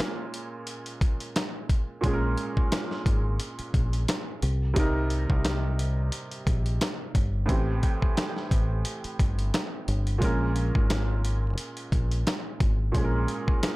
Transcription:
0.00 1.98 A#2 medium
0.00 1.99 G#3 medium
0.00 2.00 C#4 medium
0.00 2.01 A#4 medium
0.00 snare medium
0.34 closed hi-hat medium
0.67 closed hi-hat medium
0.86 closed hi-hat soft
1.01 kick loud
1.01 closed hi-hat medium
1.20 closed hi-hat medium
1.36 snare loud
1.36 snare medium
1.36 closed hi-hat loud
1.69 kick loud
1.69 closed hi-hat medium
2.01 2.35 A#1 loud
2.01 4.37 A#2 medium
2.01 4.38 G#3 medium
2.01 kick loud
2.01 closed hi-hat loud
2.05 4.39 C#4 medium
2.05 2.12 G#4 medium
2.14 4.43 A#4 medium
2.38 closed hi-hat medium
2.57 kick medium
2.72 snare loud
2.72 snare medium
2.72 closed hi-hat loud
2.91 snare soft
3.06 3.37 G#1 medium
3.06 kick loud
3.06 closed hi-hat medium
3.40 closed hi-hat medium
3.59 muted fingered electric bass stroke soft
3.59 closed hi-hat soft
3.74 4.05 A#1 medium
3.74 kick loud
3.74 closed hi-hat medium
3.93 closed hi-hat medium
4.08 snare loud
4.08 snare medium
4.08 closed hi-hat loud
4.42 5.25 C2 loud
4.42 closed hi-hat medium
4.74 7.44 C3 medium
4.74 7.45 G3 medium
4.74 7.46 D#4 medium
4.74 kick loud
4.74 closed hi-hat medium
4.80 7.47 A#4 medium
5.10 closed hi-hat medium
5.30 6.09 C2 loud
5.30 kick medium
5.45 snare loud
5.45 closed hi-hat loud
5.79 closed hi-hat medium
6.12 closed hi-hat medium
6.31 closed hi-hat soft
6.47 6.78 A#1 medium
6.47 kick medium
6.47 closed hi-hat medium
6.66 closed hi-hat medium
6.81 snare loud
6.81 snare medium
6.81 closed hi-hat loud
7.15 7.46 G1 loud
7.15 kick loud
7.15 closed hi-hat medium
7.46 7.80 A1 loud
7.46 10.16 A2 medium
7.46 10.17 E3 medium
7.46 10.18 C4 medium
7.46 kick loud
7.46 closed hi-hat loud
7.52 10.19 G4 medium
7.83 kick medium
7.83 closed hi-hat medium
8.02 kick medium
8.17 snare loud
8.17 snare medium
8.17 closed hi-hat loud
8.37 snare soft
8.51 8.82 A1 medium
8.51 kick loud
8.51 closed hi-hat medium
8.85 closed hi-hat medium
9.04 muted fingered electric bass stroke soft
9.04 closed hi-hat soft
9.19 9.51 G1 medium
9.19 kick medium
9.19 closed hi-hat medium
9.39 closed hi-hat medium
9.54 snare loud
9.54 snare medium
9.54 closed hi-hat loud
9.88 10.19 G1 medium
9.88 closed hi-hat medium
10.07 closed hi-hat soft
10.18 10.71 A#1 loud
10.18 12.89 A#2 medium
10.18 12.90 G#3 medium
10.18 kick loud
10.18 closed hi-hat loud
10.22 12.91 C#4 medium
10.22 12.92 A#4 medium
10.56 closed hi-hat medium
10.75 11.55 G#1 medium
10.75 kick medium
10.90 snare loud
10.90 closed hi-hat loud
11.25 closed hi-hat medium
11.58 closed hi-hat loud
11.77 closed hi-hat soft
11.92 12.23 A#1 medium
11.92 kick medium
11.92 closed hi-hat medium
12.11 closed hi-hat medium
12.27 snare loud
12.27 snare medium
12.27 closed hi-hat loud
12.60 12.91 G#1 medium
12.60 kick loud
12.60 closed hi-hat medium
12.92 13.26 A#1 loud
12.92 13.76 A#2 medium
12.92 13.76 G#3 medium
12.92 13.76 C#4 medium
12.92 kick loud
12.92 closed hi-hat loud
12.98 13.03 G#4 medium
13.04 13.76 A#4 medium
13.28 closed hi-hat medium
13.48 kick medium
13.63 snare loud
13.63 snare medium
13.63 closed hi-hat loud

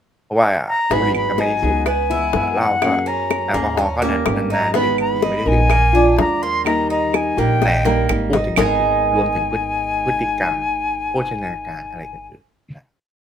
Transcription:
0.68 0.95 A#5 loud
0.90 1.59 G#1 medium
0.90 1.61 D#3 medium
0.90 1.61 F#3 medium
0.90 1.62 B3 medium
0.90 1.38 B3 medium
0.90 1.62 D#4 medium
0.90 1.61 G#4 medium
0.90 1.16 B5 loud
0.90 high bongo medium
1.15 1.42 B5 medium
1.15 claves medium
1.38 1.85 D#4 medium
1.38 1.87 G#5 medium
1.38 high bongo medium
1.62 2.31 C#2 medium
1.62 1.86 F#3 medium
1.62 1.86 B3 medium
1.62 1.86 D#4 medium
1.62 1.86 G#4 medium
1.86 2.10 B3 medium
1.86 2.61 G#5 medium
1.86 muted nylon-string guitar stroke soft
1.86 high bongo medium
1.86 claves medium
2.10 2.33 E3 medium
2.10 2.34 G#3 medium
2.10 2.34 B3 medium
2.10 2.33 E4 medium
2.10 2.57 E4 medium
2.33 3.48 F#2 medium
2.33 2.81 E3 medium
2.33 2.82 G#3 soft
2.33 2.82 B3 medium
2.33 2.82 E4 soft
2.33 high bongo medium
2.33 low bongo medium
2.59 3.09 F#5 loud
2.82 3.53 F#3 medium
2.82 3.55 A#3 medium
2.82 3.53 C#4 medium
2.82 3.53 G#4 medium
2.82 high bongo medium
2.82 claves medium
3.06 3.53 C#4 medium
3.06 4.03 A#5 medium
3.30 high bongo medium
3.30 claves medium
3.54 4.22 D#2 medium
3.54 3.78 A#3 medium
3.54 3.78 A#3 soft
3.54 3.78 C#4 medium
3.54 3.77 G#4 medium
3.54 high bongo soft
3.78 4.02 C#4 medium
3.78 muted nylon-string guitar stroke medium
3.78 high bongo medium
4.02 4.26 G3 medium
4.02 4.49 A#3 medium
4.02 4.26 C#4 medium
4.02 4.25 G4 medium
4.02 high bongo soft
4.26 5.39 G#1 medium
4.26 4.73 D#3 medium
4.26 4.74 G3 soft
4.26 4.74 C#4 medium
4.26 4.74 G4 medium
4.26 high bongo medium
4.26 low bongo medium
4.26 claves medium
4.50 4.74 D#4 medium
4.50 4.73 A#5 medium
4.50 high bongo soft
4.74 5.45 D#3 medium
4.74 5.45 G#3 medium
4.74 5.21 B3 medium
4.74 5.46 B3 medium
4.74 5.45 D#4 medium
4.74 4.97 B5 loud
4.74 high bongo medium
4.98 5.49 B5 medium
4.98 claves medium
5.22 5.69 D#4 medium
5.22 high bongo medium
5.45 6.14 A#1 medium
5.45 5.69 G#3 soft
5.45 5.69 B3 medium
5.45 5.69 D#4 medium
5.45 5.69 A#4 medium
5.45 6.19 G#5 loud
5.70 5.93 A#3 medium
5.70 muted nylon-string guitar stroke medium
5.70 high bongo medium
5.70 claves medium
5.93 6.17 G#3 medium
5.93 6.17 D4 medium
5.93 6.41 D4 medium
5.93 6.16 F4 medium
6.17 7.31 D#2 medium
6.17 6.64 F3 soft
6.17 6.65 G#3 medium
6.17 6.65 D4 medium
6.17 6.65 F4 medium
6.17 6.44 A#5 medium
6.17 high bongo medium
6.17 low bongo medium
6.42 6.89 A#3 medium
6.42 6.65 C6 loud
6.64 7.36 D#3 medium
6.64 7.36 G3 medium
6.64 7.37 A#3 medium
6.64 7.37 D#4 medium
6.64 7.36 G4 medium
6.64 6.88 A#5 medium
6.64 high bongo medium
6.64 claves medium
6.90 7.36 D#4 medium
6.90 7.17 A#5 medium
7.14 7.41 G#5 medium
7.14 high bongo medium
7.14 claves medium
7.37 8.05 A#1 medium
7.37 7.61 G3 soft
7.37 7.61 A#3 medium
7.37 7.61 D#4 medium
7.37 7.60 G4 medium
7.37 8.10 G5 medium
7.37 high bongo soft
7.62 7.85 D#4 medium
7.62 muted nylon-string guitar stroke medium
7.62 high bongo medium
7.85 8.07 G3 medium
7.85 8.31 A#3 medium
7.85 8.08 A#3 medium
7.85 8.08 D#4 medium
7.85 8.08 G4 medium
7.85 low bongo medium
8.09 8.51 G#1 medium
8.09 8.56 G3 soft
8.09 8.56 A#3 soft
8.09 8.56 D#4 medium
8.09 8.57 G4 soft
8.09 low bongo medium
8.09 claves medium
8.33 8.56 D#4 medium
8.33 low bongo medium
8.56 12.26 G#1 medium
8.56 12.29 G#2 medium
8.56 12.30 D#3 medium
8.56 12.27 G#3 medium
8.56 12.31 G#3 medium
8.56 12.32 B3 medium
8.56 12.27 D#4 medium
8.56 12.32 D#4 medium
8.56 12.28 G#4 medium
8.56 12.32 A#4 medium
8.56 12.27 G#5 medium
8.56 low bongo loud
8.56 claves medium

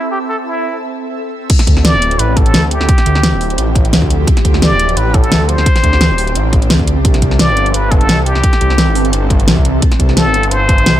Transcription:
0.00 1.46 C4 medium
0.00 0.11 E4 medium
0.00 1.46 A4 medium
0.00 1.46 E5 medium
0.11 0.19 G4 medium
0.29 0.36 A4 medium
0.46 0.78 E4 medium
1.50 7.01 F3 medium
1.50 10.99 C4 medium
1.50 4.25 E4 medium
1.50 7.01 G4 medium
1.50 kick loud
1.50 closed hi-hat loud
1.50 crash loud
1.59 snare soft
1.59 closed hi-hat soft
1.67 1.95 D2 loud
1.67 kick medium
1.67 closed hi-hat medium
1.77 snare soft
1.84 2.21 D5 loud
1.84 snare loud
1.84 closed hi-hat loud
1.94 2.18 D1 loud
2.02 closed hi-hat medium
2.11 closed hi-hat soft
2.19 2.55 A1 loud
2.19 2.38 B4 loud
2.19 closed hi-hat loud
2.37 2.73 A4 loud
2.37 kick loud
2.37 closed hi-hat medium
2.46 closed hi-hat soft
2.54 2.79 D2 medium
2.54 snare loud
2.54 closed hi-hat medium
2.71 3.75 G4 loud
2.71 closed hi-hat medium
2.80 2.88 D2 medium
2.80 snare soft
2.89 kick loud
2.89 closed hi-hat loud
2.98 snare soft
2.98 closed hi-hat soft
3.06 3.34 D2 loud
3.06 closed hi-hat medium
3.15 snare soft
3.23 snare loud
3.23 closed hi-hat loud
3.33 3.57 D1 loud
3.41 open hi-hat medium
3.50 closed hi-hat soft
3.58 3.94 A1 loud
3.58 closed hi-hat medium
3.75 kick loud
3.75 closed hi-hat medium
3.85 closed hi-hat soft
3.93 4.18 D2 medium
3.93 snare loud
3.93 closed hi-hat medium
4.02 kick medium
4.10 closed hi-hat medium
4.19 4.26 D2 medium
4.27 7.02 D4 medium
4.27 kick loud
4.27 closed hi-hat medium
4.37 snare soft
4.37 closed hi-hat soft
4.45 4.73 D2 loud
4.45 kick medium
4.45 closed hi-hat medium
4.54 snare soft
4.62 4.99 D5 loud
4.62 snare loud
4.62 closed hi-hat medium
4.71 4.95 D1 loud
4.80 closed hi-hat medium
4.89 closed hi-hat soft
4.97 5.33 A1 loud
4.97 5.16 B4 loud
4.97 closed hi-hat medium
5.14 5.50 A4 loud
5.14 kick loud
5.14 closed hi-hat medium
5.24 closed hi-hat soft
5.31 5.56 D2 medium
5.31 snare loud
5.31 closed hi-hat medium
5.49 6.53 C5 loud
5.49 closed hi-hat medium
5.58 5.65 D2 medium
5.58 snare soft
5.66 kick loud
5.66 closed hi-hat medium
5.76 snare soft
5.76 closed hi-hat soft
5.83 6.12 D2 loud
5.83 kick medium
5.83 closed hi-hat medium
5.93 snare soft
6.01 snare loud
6.01 closed hi-hat medium
6.10 6.37 D1 loud
6.18 open hi-hat medium
6.27 closed hi-hat soft
6.35 6.72 A1 medium
6.35 closed hi-hat medium
6.53 kick loud
6.53 closed hi-hat medium
6.62 closed hi-hat soft
6.70 6.98 D2 medium
6.70 snare loud
6.70 closed hi-hat medium
6.79 kick medium
6.88 closed hi-hat medium
6.97 7.21 C2 medium
7.05 10.99 E3 medium
7.05 9.80 A4 medium
7.05 kick loud
7.05 closed hi-hat medium
7.14 snare soft
7.14 closed hi-hat soft
7.22 7.50 C2 loud
7.22 kick medium
7.22 closed hi-hat medium
7.31 snare soft
7.39 7.76 D5 loud
7.39 snare loud
7.39 closed hi-hat medium
7.49 7.73 G1 loud
7.57 closed hi-hat medium
7.66 closed hi-hat soft
7.74 8.11 G1 loud
7.74 7.92 B4 loud
7.74 closed hi-hat medium
7.91 8.27 A4 loud
7.91 kick loud
7.91 closed hi-hat medium
8.01 closed hi-hat soft
8.09 8.34 C2 medium
8.09 snare loud
8.09 closed hi-hat medium
8.25 9.30 G4 loud
8.25 closed hi-hat medium
8.35 8.43 C2 medium
8.35 snare soft
8.44 kick loud
8.44 closed hi-hat medium
8.53 snare soft
8.53 closed hi-hat soft
8.61 8.89 C2 loud
8.61 closed hi-hat medium
8.70 snare soft
8.78 snare loud
8.78 closed hi-hat medium
8.88 9.12 G1 loud
8.95 open hi-hat medium
9.05 closed hi-hat soft
9.13 9.49 G1 loud
9.13 closed hi-hat medium
9.30 kick loud
9.30 closed hi-hat medium
9.40 closed hi-hat soft
9.48 9.73 C2 medium
9.48 snare loud
9.48 closed hi-hat medium
9.57 kick medium
9.65 closed hi-hat medium
9.74 9.81 C2 medium
9.82 10.99 G4 medium
9.82 kick loud
9.82 closed hi-hat medium
9.92 snare soft
9.92 closed hi-hat soft
10.00 10.28 C2 loud
10.00 kick medium
10.00 closed hi-hat medium
10.09 snare soft
10.17 10.53 A4 loud
10.17 snare loud
10.17 closed hi-hat loud
10.26 10.50 G1 loud
10.34 closed hi-hat medium
10.43 closed hi-hat soft
10.51 10.88 G1 loud
10.51 10.99 C5 loud
10.51 closed hi-hat loud
10.69 kick loud
10.69 closed hi-hat medium
10.78 closed hi-hat soft
10.86 10.99 C2 medium
10.86 snare loud
10.86 closed hi-hat medium

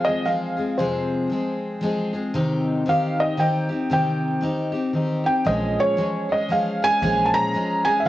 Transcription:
0.05 0.24 F3 soft
0.05 0.25 G#3 soft
0.05 0.26 C4 soft
0.05 0.27 G#4 soft
0.05 0.27 D#5 medium
0.25 0.57 F3 soft
0.25 0.58 G#3 soft
0.25 0.57 C4 soft
0.25 0.55 G#4 medium
0.25 0.75 F5 medium
0.57 0.78 F3 soft
0.57 0.78 G#3 soft
0.57 0.79 C4 soft
0.57 0.78 G#4 soft
0.78 1.30 F2 soft
0.78 1.31 C3 medium
0.78 1.28 F3 medium
0.78 1.30 G#3 medium
0.78 1.32 C4 medium
0.78 1.32 G#4 medium
0.78 1.27 C5 medium
1.30 1.80 F3 soft
1.30 1.81 G#3 soft
1.30 1.83 C4 medium
1.30 1.83 G#4 medium
1.81 2.13 F3 medium
1.81 2.14 G#3 medium
1.81 2.13 C4 medium
1.81 2.12 G#4 medium
2.13 2.34 F3 soft
2.13 2.35 G#3 soft
2.13 2.34 C4 soft
2.13 2.34 G#4 soft
2.34 2.86 C3 medium
2.34 2.85 D#3 medium
2.34 2.86 C4 medium
2.34 2.87 D#4 medium
2.34 2.87 G4 medium
2.86 3.36 D#3 medium
2.86 3.37 C4 medium
2.86 3.38 D#4 medium
2.86 3.39 G4 medium
2.86 3.20 F5 medium
3.20 3.41 D#5 medium
3.37 3.69 D#3 medium
3.37 3.69 C4 medium
3.37 3.70 D#4 medium
3.37 3.68 G4 medium
3.37 3.92 G5 medium
3.69 3.90 C4 soft
3.69 3.90 D#4 soft
3.69 3.90 G4 soft
3.90 4.42 C3 medium
3.90 4.40 D#3 medium
3.90 4.41 C4 medium
3.90 4.42 D#4 medium
3.90 4.43 G4 medium
3.90 4.40 G5 medium
4.41 4.73 D#3 soft
4.41 4.74 C4 medium
4.41 4.73 D#4 medium
4.41 4.71 G4 medium
4.72 4.94 C4 soft
4.72 4.95 D#4 soft
4.72 4.94 G4 soft
4.93 5.25 D#3 medium
4.93 5.25 C4 medium
4.93 5.24 D#4 medium
4.93 5.23 G4 medium
5.24 5.46 C4 soft
5.24 5.46 D#4 soft
5.24 5.46 G4 soft
5.24 5.48 G5 medium
5.45 5.76 A#1 medium
5.45 5.98 A#2 medium
5.45 5.96 F3 medium
5.45 5.98 G#3 medium
5.45 5.98 C#4 medium
5.45 6.00 G#4 medium
5.45 5.79 D#5 medium
5.80 6.32 C#5 medium
5.97 6.29 F3 medium
5.97 6.29 G#3 medium
5.97 6.30 C#4 medium
5.97 6.28 G#4 medium
6.29 6.49 G#3 soft
6.29 6.50 C#4 soft
6.29 6.50 G#4 soft
6.29 6.50 D#5 medium
6.49 6.81 F3 medium
6.49 6.81 G#3 medium
6.49 6.82 C#4 medium
6.49 6.81 G#4 medium
6.49 6.83 F5 medium
6.82 7.02 G#3 soft
6.82 7.03 C#4 soft
6.82 7.03 G#4 soft
6.82 7.28 G#5 loud
7.02 7.32 A#1 medium
7.02 7.54 A#2 medium
7.02 7.52 F3 medium
7.02 7.54 G#3 medium
7.02 7.55 C#4 medium
7.02 7.56 G#4 medium
7.25 7.34 A5 medium
7.34 7.87 A#5 loud
7.54 7.85 F3 soft
7.54 7.86 G#3 medium
7.54 7.85 C#4 medium
7.54 7.84 G#4 medium
7.85 8.06 G#3 soft
7.85 8.06 C#4 soft
7.85 8.06 G#4 soft
7.85 8.01 G#5 loud
8.00 8.06 E5 medium
8.05 8.08 F3 medium

